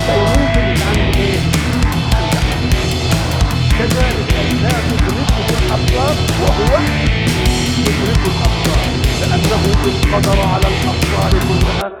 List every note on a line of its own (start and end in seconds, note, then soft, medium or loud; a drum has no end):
0.00 0.11 G#1 loud
0.00 0.13 E2 medium
0.00 0.13 B2 medium
0.00 0.13 E3 medium
0.00 0.70 E5 medium
0.14 0.31 G#1 medium
0.14 0.33 E2 medium
0.14 0.34 B2 medium
0.14 0.34 E3 medium
0.26 snare soft
0.34 0.51 G#1 medium
0.34 0.52 E2 medium
0.34 0.53 B2 medium
0.34 0.53 E3 loud
0.34 kick loud
0.34 crash medium
0.53 0.71 G#1 medium
0.53 0.71 E2 medium
0.53 0.72 B2 loud
0.53 0.73 E3 medium
0.53 kick medium
0.73 0.90 D2 loud
0.73 0.92 E2 medium
0.73 0.92 B2 loud
0.73 0.92 E3 loud
0.73 snare medium
0.93 1.10 G#1 medium
0.93 1.12 E2 medium
0.93 1.12 B2 loud
0.93 1.12 E3 medium
0.93 floor tom medium
1.13 1.32 E1 medium
1.13 1.33 E2 loud
1.13 1.33 B2 loud
1.13 1.33 E3 loud
1.13 kick loud
1.13 crash medium
1.33 1.42 E1 medium
1.33 1.42 E2 medium
1.33 1.42 B2 medium
1.33 snare soft
1.33 crash medium
1.43 1.52 E1 medium
1.43 1.53 E2 medium
1.43 1.52 B2 medium
1.53 1.63 D2 loud
1.53 1.62 D3 medium
1.53 1.62 A3 loud
1.53 snare loud
1.53 crash medium
1.63 1.73 E1 medium
1.63 1.71 E2 medium
1.63 1.72 B2 medium
1.72 1.82 E1 medium
1.72 1.82 E2 medium
1.72 1.83 B2 medium
1.72 crash medium
1.82 1.92 G1 medium
1.82 1.92 G2 medium
1.82 1.92 D3 medium
1.82 kick loud
1.92 2.03 E1 medium
1.92 2.01 E2 medium
1.92 2.02 B2 medium
1.92 crash medium
2.02 2.11 E1 medium
2.02 2.12 E2 medium
2.02 2.12 B2 medium
2.11 2.40 A1 loud
2.11 2.41 A2 medium
2.11 2.41 E3 medium
2.11 2.42 A3 loud
2.11 kick loud
2.11 crash medium
2.31 snare loud
2.31 crash medium
2.41 2.51 B1 loud
2.41 2.51 B2 medium
2.41 2.51 F#3 loud
2.41 kick loud
2.52 2.61 E1 medium
2.52 2.61 E2 medium
2.52 2.61 B2 medium
2.52 crash medium
2.62 2.71 E1 medium
2.62 2.70 E2 medium
2.62 2.71 B2 medium
2.71 2.81 E1 loud
2.71 2.81 E2 loud
2.71 2.81 B2 loud
2.71 kick loud
2.71 crash loud
2.82 2.91 E1 medium
2.82 2.91 E2 medium
2.82 2.91 B2 medium
2.91 3.02 E1 medium
2.91 3.00 E2 medium
2.91 3.00 B2 medium
2.91 crash medium
3.01 3.11 E1 medium
3.01 3.12 E2 medium
3.01 3.10 B2 medium
3.10 3.21 A1 loud
3.10 3.20 A2 medium
3.10 3.21 E3 medium
3.10 snare loud
3.10 crash medium
3.21 3.30 E1 medium
3.21 3.30 E2 medium
3.21 3.31 B2 medium
3.31 3.41 E1 medium
3.31 3.40 E2 medium
3.31 3.40 B2 medium
3.31 crash medium
3.40 3.50 G1 medium
3.40 3.50 G2 medium
3.40 3.50 D3 medium
3.40 kick loud
3.50 3.70 E1 medium
3.50 3.67 E2 medium
3.50 3.67 B2 medium
3.50 crash medium
3.70 3.80 D2 loud
3.70 3.80 D3 loud
3.70 3.80 A3 loud
3.70 kick loud
3.70 crash medium
3.80 3.90 E1 medium
3.80 3.89 E2 medium
3.80 3.90 B2 medium
3.90 4.00 E1 medium
3.90 4.01 E2 medium
3.90 4.00 B2 medium
3.90 snare loud
3.90 crash medium
4.00 4.10 A1 medium
4.00 4.09 A2 loud
4.00 4.10 E3 medium
4.00 kick loud
4.09 4.20 E1 medium
4.09 4.18 E2 medium
4.09 4.20 B2 medium
4.09 crash medium
4.20 muted overdriven electric guitar stroke medium
4.20 muted picked electric bass stroke soft
4.29 4.49 E1 loud
4.29 4.47 E2 loud
4.29 4.48 B2 loud
4.29 4.49 E3 loud
4.29 kick loud
4.29 crash medium
4.48 4.59 E1 medium
4.48 4.57 E2 medium
4.48 4.57 B2 medium
4.48 crash medium
4.58 4.69 E1 medium
4.58 4.69 E2 medium
4.58 4.67 B2 medium
4.68 4.79 D2 loud
4.68 4.78 D3 medium
4.68 4.78 A3 medium
4.68 snare loud
4.68 crash medium
4.78 4.88 E1 medium
4.78 4.87 E2 medium
4.78 4.87 B2 medium
4.88 4.98 E1 medium
4.88 4.97 E2 medium
4.88 4.97 B2 medium
4.88 crash medium
4.97 5.08 G1 loud
4.97 5.07 G2 medium
4.97 5.07 D3 medium
4.97 kick loud
5.07 5.19 E1 medium
5.07 5.16 E2 medium
5.07 5.16 B2 medium
5.07 crash medium
5.17 5.28 E1 medium
5.17 5.28 E2 medium
5.17 5.26 B2 medium
5.26 5.57 A1 medium
5.26 5.56 A2 loud
5.26 5.56 E3 loud
5.26 5.58 A3 loud
5.26 kick loud
5.26 crash medium
5.48 snare loud
5.48 crash medium
5.56 5.68 B1 loud
5.56 5.65 B2 medium
5.56 5.67 F#3 loud
5.56 kick loud
5.66 5.78 E1 medium
5.66 5.75 E2 medium
5.66 5.75 B2 medium
5.66 crash medium
5.76 5.87 E1 medium
5.76 5.85 E2 medium
5.76 5.85 B2 medium
5.86 5.97 E1 medium
5.86 5.95 E2 loud
5.86 5.96 B2 loud
5.86 kick loud
5.86 crash loud
5.97 6.07 E1 medium
5.97 6.06 E2 medium
5.97 6.07 B2 medium
6.07 6.17 E1 medium
6.07 6.16 E2 medium
6.07 6.16 B2 medium
6.07 snare soft
6.07 crash medium
6.17 6.27 E1 medium
6.17 6.27 E2 medium
6.17 6.28 B2 medium
6.28 6.37 A1 medium
6.28 6.37 A2 medium
6.28 6.38 E3 medium
6.28 snare loud
6.28 crash medium
6.37 6.47 E1 medium
6.37 6.48 E2 medium
6.37 6.46 B2 medium
6.47 6.66 D2 medium
6.47 6.66 D3 medium
6.47 6.67 A3 medium
6.47 6.67 D4 medium
6.47 kick medium
6.47 crash medium
6.67 6.75 E1 loud
6.67 6.76 E2 medium
6.67 6.77 B2 medium
6.67 kick medium
6.67 crash medium
6.76 6.86 G1 medium
6.76 6.87 G2 loud
6.76 6.85 D3 loud
6.86 7.05 D2 loud
6.86 7.06 D3 medium
6.86 7.06 A3 medium
6.86 7.07 D4 medium
6.86 crash medium
7.06 7.25 A1 medium
7.06 7.26 A2 medium
7.06 7.26 E3 loud
7.06 7.26 A3 medium
7.06 kick medium
7.26 7.36 E1 loud
7.26 7.36 E2 loud
7.26 7.34 B2 loud
7.26 snare medium
7.36 7.45 B1 loud
7.36 7.44 B2 medium
7.36 7.45 F#3 loud
7.45 7.65 E1 loud
7.45 7.64 E2 loud
7.45 7.65 B2 loud
7.45 7.65 E3 loud
7.45 kick loud
7.45 crash loud
7.45 crash medium
7.65 7.75 E1 medium
7.65 7.75 E2 medium
7.65 7.75 B2 medium
7.65 snare soft
7.65 crash medium
7.76 7.85 E1 medium
7.76 7.86 E2 medium
7.76 7.85 B2 medium
7.85 7.95 D2 loud
7.85 7.95 D3 loud
7.85 7.95 A3 medium
7.85 snare loud
7.85 crash medium
7.95 8.04 E1 medium
7.95 8.05 E2 medium
7.95 8.05 B2 medium
8.05 8.15 E1 medium
8.05 8.15 E2 medium
8.05 8.16 B2 medium
8.05 crash medium
8.15 8.25 G1 medium
8.15 8.25 G2 medium
8.15 8.25 D3 medium
8.15 kick loud
8.25 8.34 E1 medium
8.25 8.35 E2 medium
8.25 8.35 B2 medium
8.25 crash medium
8.35 8.44 E1 medium
8.35 8.46 E2 medium
8.35 8.45 B2 medium
8.45 8.73 A1 loud
8.45 8.74 A2 medium
8.45 8.75 E3 medium
8.45 8.75 A3 medium
8.45 kick loud
8.45 crash medium
8.64 snare loud
8.64 crash medium
8.74 8.84 B1 loud
8.74 8.84 B2 medium
8.74 8.85 F#3 loud
8.74 kick loud
8.83 8.93 E1 medium
8.83 8.93 E2 medium
8.83 8.93 B2 medium
8.83 crash medium
8.94 9.03 E1 medium
8.94 9.03 E2 medium
8.94 9.04 B2 medium
9.04 9.14 E1 loud
9.04 9.13 E2 loud
9.04 9.13 B2 loud
9.04 kick loud
9.04 crash medium
9.14 9.24 E1 medium
9.14 9.22 E2 medium
9.14 9.22 B2 medium
9.23 9.34 E1 medium
9.23 9.33 E2 medium
9.23 9.33 B2 medium
9.23 crash medium
9.34 9.43 E1 medium
9.34 9.44 E2 medium
9.34 9.42 B2 medium
9.43 9.53 A1 loud
9.43 9.53 A2 medium
9.43 9.53 E3 loud
9.43 snare loud
9.43 crash medium
9.53 9.63 E1 medium
9.53 9.61 E2 medium
9.53 9.62 B2 medium
9.62 9.73 E1 medium
9.62 9.72 E2 medium
9.62 9.73 B2 medium
9.62 crash medium
9.72 9.83 G1 loud
9.72 9.82 G2 medium
9.72 9.83 D3 medium
9.72 kick loud
9.83 10.02 E1 medium
9.83 9.99 E2 medium
9.83 10.00 B2 medium
9.83 crash medium
10.03 10.13 D2 loud
10.03 10.12 D3 medium
10.03 10.13 A3 loud
10.03 kick loud
10.03 crash medium
10.13 10.22 E1 medium
10.13 10.22 E2 medium
10.13 10.22 B2 medium
10.23 10.32 E1 medium
10.23 10.33 E2 medium
10.23 10.32 B2 medium
10.23 snare loud
10.23 crash medium
10.32 10.42 A1 medium
10.32 10.42 A2 medium
10.32 10.42 E3 loud
10.32 kick loud
10.42 10.52 E1 medium
10.42 10.51 E2 medium
10.42 10.52 B2 medium
10.42 crash medium
10.52 muted overdriven electric guitar stroke medium
10.52 muted picked electric bass stroke soft
10.62 10.81 E1 loud
10.62 10.81 E2 medium
10.62 10.82 B2 loud
10.62 10.82 E3 loud
10.62 kick loud
10.62 crash medium
10.82 10.92 E1 medium
10.82 10.92 E2 medium
10.82 10.92 B2 medium
10.82 crash medium
10.93 11.02 E1 medium
10.93 11.03 E2 medium
10.93 11.02 B2 medium
11.01 11.12 D2 loud
11.01 11.12 D3 medium
11.01 11.12 A3 loud
11.01 snare medium
11.01 crash medium
11.12 11.21 E1 medium
11.12 11.21 E2 medium
11.12 11.22 B2 medium
11.21 11.31 E1 medium
11.21 11.32 E2 medium
11.21 11.32 B2 medium
11.21 crash medium
11.32 11.41 G1 loud
11.32 11.42 G2 medium
11.32 11.42 D3 medium
11.32 kick loud
11.41 11.51 E1 medium
11.41 11.51 E2 medium
11.41 11.52 B2 medium
11.41 crash medium
11.52 11.61 E1 medium
11.52 11.62 E2 medium
11.52 11.62 B2 medium
11.61 11.82 A1 loud
11.61 11.82 A2 medium
11.61 11.82 E3 medium
11.61 11.82 A3 medium
11.61 kick loud
11.61 crash medium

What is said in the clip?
كينونته مش عند إيه؟ مش عند حد. كذلك لا تدركه الأبصار وهو يدرك الأبصار لأنه إن قدر على الأبصار كلها